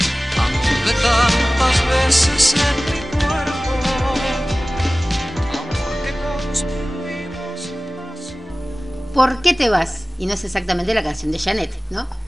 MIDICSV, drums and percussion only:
0, 0, Header, 1, 2, 480
1, 0, Start_track
1, 0, Tempo, 344828
1, 512, Time_signature, 4, 2, 24, 8
1, 15217, End_track
2, 0, Start_track
2, 0, Title_t, "Drums"
2, 510, Note_on_c, 9, 42, 97
2, 512, Note_on_c, 9, 36, 117
2, 639, Note_on_c, 9, 40, 57
2, 649, Note_off_c, 9, 42, 0
2, 651, Note_off_c, 9, 36, 0
2, 750, Note_on_c, 9, 42, 66
2, 750, Note_on_c, 9, 69, 59
2, 752, Note_on_c, 9, 36, 60
2, 778, Note_off_c, 9, 40, 0
2, 879, Note_off_c, 9, 42, 0
2, 879, Note_on_c, 9, 42, 38
2, 889, Note_off_c, 9, 69, 0
2, 891, Note_off_c, 9, 36, 0
2, 989, Note_off_c, 9, 42, 0
2, 989, Note_on_c, 9, 38, 121
2, 989, Note_on_c, 9, 42, 99
2, 1128, Note_off_c, 9, 38, 0
2, 1128, Note_off_c, 9, 42, 0
2, 1228, Note_on_c, 9, 46, 72
2, 1228, Note_on_c, 9, 69, 57
2, 1360, Note_on_c, 9, 40, 35
2, 1367, Note_off_c, 9, 46, 0
2, 1367, Note_off_c, 9, 69, 0
2, 1469, Note_on_c, 9, 42, 97
2, 1499, Note_off_c, 9, 40, 0
2, 1608, Note_off_c, 9, 42, 0
2, 1708, Note_on_c, 9, 42, 71
2, 1708, Note_on_c, 9, 69, 61
2, 1712, Note_on_c, 9, 36, 108
2, 1838, Note_off_c, 9, 69, 0
2, 1838, Note_on_c, 9, 69, 27
2, 1847, Note_off_c, 9, 42, 0
2, 1851, Note_off_c, 9, 36, 0
2, 1947, Note_on_c, 9, 38, 119
2, 1947, Note_on_c, 9, 42, 95
2, 1978, Note_off_c, 9, 69, 0
2, 2086, Note_off_c, 9, 38, 0
2, 2086, Note_off_c, 9, 42, 0
2, 2189, Note_on_c, 9, 40, 35
2, 2189, Note_on_c, 9, 46, 76
2, 2189, Note_on_c, 9, 69, 58
2, 2328, Note_off_c, 9, 40, 0
2, 2328, Note_off_c, 9, 46, 0
2, 2328, Note_off_c, 9, 69, 0
2, 2428, Note_on_c, 9, 42, 92
2, 2432, Note_on_c, 9, 36, 121
2, 2567, Note_off_c, 9, 42, 0
2, 2571, Note_off_c, 9, 36, 0
2, 2670, Note_on_c, 9, 42, 64
2, 2670, Note_on_c, 9, 69, 55
2, 2798, Note_off_c, 9, 42, 0
2, 2798, Note_on_c, 9, 42, 38
2, 2809, Note_off_c, 9, 69, 0
2, 2908, Note_off_c, 9, 42, 0
2, 2908, Note_on_c, 9, 38, 125
2, 2908, Note_on_c, 9, 42, 100
2, 3047, Note_off_c, 9, 38, 0
2, 3047, Note_off_c, 9, 42, 0
2, 3149, Note_on_c, 9, 46, 75
2, 3149, Note_on_c, 9, 69, 56
2, 3279, Note_on_c, 9, 40, 38
2, 3288, Note_off_c, 9, 46, 0
2, 3288, Note_off_c, 9, 69, 0
2, 3389, Note_on_c, 9, 42, 96
2, 3418, Note_off_c, 9, 40, 0
2, 3528, Note_off_c, 9, 42, 0
2, 3630, Note_on_c, 9, 42, 66
2, 3630, Note_on_c, 9, 69, 59
2, 3632, Note_on_c, 9, 36, 112
2, 3760, Note_off_c, 9, 69, 0
2, 3760, Note_on_c, 9, 69, 26
2, 3769, Note_off_c, 9, 42, 0
2, 3771, Note_off_c, 9, 36, 0
2, 3870, Note_on_c, 9, 38, 124
2, 3870, Note_on_c, 9, 42, 91
2, 3899, Note_off_c, 9, 69, 0
2, 4010, Note_off_c, 9, 38, 0
2, 4010, Note_off_c, 9, 42, 0
2, 4110, Note_on_c, 9, 46, 81
2, 4110, Note_on_c, 9, 69, 56
2, 4249, Note_off_c, 9, 46, 0
2, 4249, Note_off_c, 9, 69, 0
2, 4350, Note_on_c, 9, 42, 88
2, 4351, Note_on_c, 9, 36, 124
2, 4480, Note_on_c, 9, 40, 58
2, 4489, Note_off_c, 9, 42, 0
2, 4491, Note_off_c, 9, 36, 0
2, 4590, Note_on_c, 9, 42, 65
2, 4590, Note_on_c, 9, 69, 57
2, 4591, Note_on_c, 9, 36, 64
2, 4619, Note_off_c, 9, 40, 0
2, 4719, Note_off_c, 9, 42, 0
2, 4719, Note_on_c, 9, 42, 36
2, 4730, Note_off_c, 9, 69, 0
2, 4731, Note_off_c, 9, 36, 0
2, 4830, Note_off_c, 9, 42, 0
2, 4830, Note_on_c, 9, 38, 127
2, 4830, Note_on_c, 9, 42, 91
2, 4969, Note_off_c, 9, 38, 0
2, 4969, Note_off_c, 9, 42, 0
2, 5069, Note_on_c, 9, 46, 81
2, 5069, Note_on_c, 9, 69, 55
2, 5200, Note_on_c, 9, 40, 37
2, 5208, Note_off_c, 9, 46, 0
2, 5208, Note_off_c, 9, 69, 0
2, 5309, Note_on_c, 9, 42, 92
2, 5339, Note_off_c, 9, 40, 0
2, 5448, Note_off_c, 9, 42, 0
2, 5548, Note_on_c, 9, 42, 63
2, 5548, Note_on_c, 9, 69, 57
2, 5552, Note_on_c, 9, 36, 118
2, 5679, Note_off_c, 9, 69, 0
2, 5679, Note_on_c, 9, 69, 25
2, 5687, Note_off_c, 9, 42, 0
2, 5691, Note_off_c, 9, 36, 0
2, 5790, Note_on_c, 9, 38, 124
2, 5790, Note_on_c, 9, 42, 91
2, 5818, Note_off_c, 9, 69, 0
2, 5929, Note_off_c, 9, 38, 0
2, 5929, Note_off_c, 9, 42, 0
2, 6031, Note_on_c, 9, 40, 35
2, 6031, Note_on_c, 9, 46, 81
2, 6031, Note_on_c, 9, 69, 57
2, 6171, Note_off_c, 9, 40, 0
2, 6171, Note_off_c, 9, 46, 0
2, 6171, Note_off_c, 9, 69, 0
2, 6271, Note_on_c, 9, 42, 92
2, 6272, Note_on_c, 9, 36, 126
2, 6410, Note_off_c, 9, 42, 0
2, 6411, Note_off_c, 9, 36, 0
2, 6510, Note_on_c, 9, 42, 61
2, 6510, Note_on_c, 9, 69, 55
2, 6639, Note_off_c, 9, 42, 0
2, 6639, Note_on_c, 9, 42, 34
2, 6649, Note_off_c, 9, 69, 0
2, 6750, Note_off_c, 9, 42, 0
2, 6750, Note_on_c, 9, 38, 125
2, 6750, Note_on_c, 9, 42, 90
2, 6889, Note_off_c, 9, 38, 0
2, 6889, Note_off_c, 9, 42, 0
2, 6990, Note_on_c, 9, 46, 82
2, 6990, Note_on_c, 9, 69, 57
2, 7120, Note_on_c, 9, 40, 36
2, 7130, Note_off_c, 9, 46, 0
2, 7130, Note_off_c, 9, 69, 0
2, 7229, Note_on_c, 9, 42, 90
2, 7259, Note_off_c, 9, 40, 0
2, 7369, Note_off_c, 9, 42, 0
2, 7471, Note_on_c, 9, 42, 64
2, 7471, Note_on_c, 9, 69, 59
2, 7472, Note_on_c, 9, 36, 111
2, 7601, Note_off_c, 9, 69, 0
2, 7601, Note_on_c, 9, 69, 26
2, 7610, Note_off_c, 9, 42, 0
2, 7611, Note_off_c, 9, 36, 0
2, 7711, Note_on_c, 9, 38, 122
2, 7711, Note_on_c, 9, 42, 88
2, 7740, Note_off_c, 9, 69, 0
2, 7850, Note_off_c, 9, 38, 0
2, 7850, Note_off_c, 9, 42, 0
2, 7951, Note_on_c, 9, 49, 90
2, 7952, Note_on_c, 9, 36, 117
2, 8090, Note_off_c, 9, 49, 0
2, 8091, Note_off_c, 9, 36, 0
2, 15217, End_track
0, 0, End_of_file